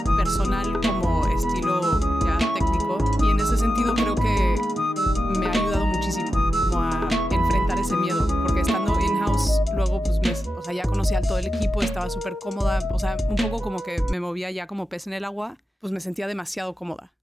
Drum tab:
HH |x-----o-----x-----x-----x-----x-----x-----x-x-x-|x-----o-----x-----x-----x-----x-x-x-x-----x-x-x-|x-----o-----x-----x-----x-----x-----x-----x-x-x-|x-----o-----x-----x-----x-----x-----x-----x-x-x-|
CP |------------------------x-----------------------|------------------------x-----------------------|------------------------x-----------------------|------------------------x-----------------------|
SD |---------------------r--o-----------------------|------------------------o-----------------------|---------------------r--o-----------------------|---------------------r--o-----------------------|
BD |o--------o--------------------o-----o-----------|---------o--------o-----------o-----------o-----|o--------o--------------------o-----o-----------|---------o--------------------o-----------------|

HH |x-----o-----x-----x-----x-----x-----x-----x-x-x-|x-----o-----x-----x-----x-----x-x-x-x-----x-x-x-|x-----x-----x-----x-----x-----x-----x-----x--x--|x-----o-----x-----x-----x-----x-----x-----x--x--|
CP |------------------------x-----------------------|------------------------x-----------------------|------------------------x-----------------------|------------------------x-----------------------|
SD |---------------------r--o-----------------------|------------------------o-----------------------|------------------------o-----------------------|---------------o--------o-----------------------|
BD |o--------o--------------------o-----o-----------|---------o--------o-----------o-----------o-----|o--------o--------o-----------------------o-----|o-----o-----------o-----------------------------|

HH |x-----x-----x-----x-----x-----x-----x-----x--x--|
CP |------------------------x-----------------------|
SD |------------------------o-----------------------|
BD |o--------o--------o-----------------------o-----|